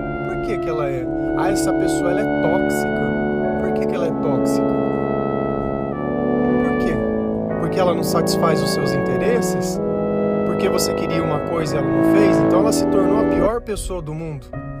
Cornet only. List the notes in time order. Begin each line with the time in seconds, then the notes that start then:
Already playing: F5
0.47 E5
1.00 F#5
3.98 E5
5.92 D5
7.84 C#5
9.76 E5
11.66 C#5
12.61 A4